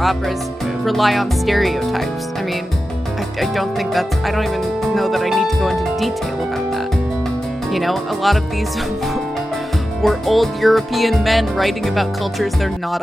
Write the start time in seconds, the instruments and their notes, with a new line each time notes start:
Already playing: nylon-string guitar C3, trombone F4, grand piano E5
0.08 nylon-string guitar A3 C4, cavaquinho A4 C5 E5, pandeiro, tamborim, shaker
0.23 cavaquinho F4 A4 C5 E5, grand piano D5, pandeiro, tamborim
0.41 cavaquinho A4 C5 E5, pandeiro, tamborim, shaker
0.60 nylon-string guitar B2 A3 D4 F4, cavaquinho D4 A4 B4 F5, trombone F4, pandeiro, tamborim, shaker, surdo
0.79 pandeiro, shaker
0.95 cavaquinho D4 A4 B4 F5, pandeiro, tamborim
1.11 nylon-string guitar A3 D4 F4, cavaquinho D4 A4 B4 F5, pandeiro, tamborim, shaker
1.31 nylon-string guitar B2 F3 A3 D4 F4, trombone A4, pandeiro, tamborim, shaker, surdo
1.49 cavaquinho A4 B4 F5, pandeiro, shaker
1.65 nylon-string guitar A3 D4 F4, cavaquinho D4 A4 B4 F5, pandeiro, tamborim, shaker
1.81 nylon-string guitar B2, cavaquinho A4 B4 F5, pandeiro, shaker
2.01 nylon-string guitar E3 B3 D4 G#4, cavaquinho E4 G#4 B4 D5, trombone G#4, pandeiro, tamborim, shaker, surdo
2.20 pandeiro, shaker
2.35 nylon-string guitar B3 D4 G#4, cavaquinho E4 G#4 B4 D5, pandeiro, tamborim
2.52 cavaquinho E4 G#4 B4 D5, pandeiro, tamborim, shaker
2.65 trombone D#4
2.71 nylon-string guitar E2 B2, trombone E4, pandeiro, shaker, surdo
2.89 nylon-string guitar B3 D4 G#4, cavaquinho G#4 B4 D5, pandeiro, tamborim, shaker
3.05 nylon-string guitar G#2, cavaquinho E4 G#4 B4 D5, trombone F4, pandeiro, tamborim, shaker
3.22 cavaquinho G#4 B4 D5, pandeiro, tamborim, shaker
3.41 nylon-string guitar A2 A3 E4 G4 C5, cavaquinho G4 C5 E5 A5, trombone G4, grand piano G5, pandeiro, tamborim, shaker, surdo
3.60 pandeiro, shaker
3.75 cavaquinho G4 C5 E5 A5, grand piano F5, pandeiro, tamborim
3.92 nylon-string guitar E4 G4 C5, cavaquinho G4 C5 E5 A5, grand piano E5, pandeiro, tamborim, shaker
4.12 nylon-string guitar E3 E4 G4 C5, trombone A4, pandeiro, tamborim, shaker, surdo
4.30 cavaquinho C5 E5 A5, pandeiro, shaker
4.45 nylon-string guitar E4 G4 C5, cavaquinho G4 C5 E5 A5, grand piano E5, pandeiro, tamborim, shaker
4.62 nylon-string guitar A2, cavaquinho C5 E5 A5, pandeiro, shaker
4.82 nylon-string guitar A3, cavaquinho G4 C5 E5 A5, pandeiro, tamborim, shaker, surdo
5.01 pandeiro, shaker
5.16 nylon-string guitar E4 G4 C5, cavaquinho G4 C5 E5 A5, pandeiro, tamborim, shaker
5.32 cavaquinho G4 C5 E5 A5, grand piano A5, pandeiro, tamborim, shaker
5.52 nylon-string guitar F2 E3, pandeiro, shaker, surdo
5.70 nylon-string guitar E4 G4 C5, cavaquinho C5 E5 A5, pandeiro, tamborim, shaker
5.85 cavaquinho G4 C5 E5 A5, grand piano F5, pandeiro, tamborim, shaker
6.02 nylon-string guitar D4 G4 B4, cavaquinho C5 E5 A5, pandeiro, tamborim, shaker
6.21 nylon-string guitar E2 E3, cavaquinho D4 G4 B4 E5, trombone G4, grand piano E5, pandeiro, tamborim, shaker, surdo
6.40 grand piano F#5, pandeiro, shaker
6.56 cavaquinho D4 G4 B4 E5, nylon-string guitar D4 G4 B4, grand piano G5, pandeiro, tamborim
6.72 cavaquinho D4 G4 B4 E5, pandeiro, tamborim, shaker
6.92 nylon-string guitar B2 D4 G4 B4, pandeiro, tamborim, shaker, surdo
7.10 cavaquinho G4 B4 E5, pandeiro, shaker
7.26 cavaquinho D4 G4 B4 E5, nylon-string guitar D4 G4 B4, pandeiro, tamborim
7.42 nylon-string guitar C#3, cavaquinho G4 B4 E5, pandeiro, shaker
7.62 nylon-string guitar D#3 C#4 G4 A4, cavaquinho D#4 G4 C#5 D#5, trombone F4, pandeiro, tamborim, shaker, surdo
7.80 pandeiro, shaker
7.96 nylon-string guitar C#4 G4 A4, cavaquinho D#4 G4 C#5 D#5, pandeiro, tamborim, shaker
8.12 cavaquinho D#4 G4 C#5 D#5, pandeiro, tamborim, shaker
8.32 nylon-string guitar A#2 D#3, trombone D#4, pandeiro, shaker, surdo
8.50 nylon-string guitar C#4 G4 A4, cavaquinho G4 C#5 D#5, pandeiro, tamborim, shaker
8.66 cavaquinho D#4 G4 C#5 D#5, pandeiro, tamborim
8.82 nylon-string guitar C4 F4 A4, cavaquinho G4 C#5 D#5, pandeiro, tamborim, shaker
9.01 nylon-string guitar D3, cavaquinho D4 A4 C5, trombone E4, grand piano G5, pandeiro, tamborim, shaker, surdo
9.21 pandeiro, shaker
9.35 cavaquinho D4 A4 C5 F5, grand piano F5, pandeiro, tamborim
9.52 nylon-string guitar C4 A4, cavaquinho D4 A4 C5 F5, grand piano E5, pandeiro, tamborim, shaker
9.73 nylon-string guitar A2, pandeiro, tamborim, shaker, surdo
9.91 cavaquinho A4 C5 F5, pandeiro, shaker
10.06 nylon-string guitar C4 F4 A4, cavaquinho D4 A4 C5 F5, grand piano E5, pandeiro, tamborim, shaker, surdo
10.23 nylon-string guitar D3, cavaquinho A4 C5 F5, pandeiro, shaker
10.43 nylon-string guitar D3 C4 A4, cavaquinho D4 A4 C5, pandeiro, tamborim, shaker, surdo
10.61 pandeiro, shaker
10.76 cavaquinho D4 A4 C5 F5, pandeiro, tamborim, shaker
10.93 nylon-string guitar C4 F4 A4, cavaquinho D4 A4 C5 F5, grand piano A5, pandeiro, tamborim, shaker
11.12 nylon-string guitar A2, trombone D4, grand piano F5, pandeiro, shaker, surdo
11.30 nylon-string guitar C4 F4 A4, cavaquinho A4 C5 F5, grand piano D5, pandeiro, tamborim, shaker
11.46 cavaquinho D4 A4 C5 F5, grand piano C5, pandeiro, tamborim, shaker
11.63 nylon-string guitar F3 B3 D4, cavaquinho A4 C5 F5, pandeiro, tamborim, shaker
11.82 nylon-string guitar G2, cavaquinho D4 G4 B4 F5, trombone G4, grand piano B4, pandeiro, tamborim, shaker, surdo
12.02 pandeiro, shaker
12.17 cavaquinho D4 G4 B4 F5, pandeiro, tamborim
12.34 nylon-string guitar F3 B3 D4, cavaquinho D4 G4 B4 F5, pandeiro, tamborim, shaker
12.53 nylon-string guitar D3, trombone F4, pandeiro, tamborim, shaker, surdo
12.71 cavaquinho B4 F5, pandeiro, shaker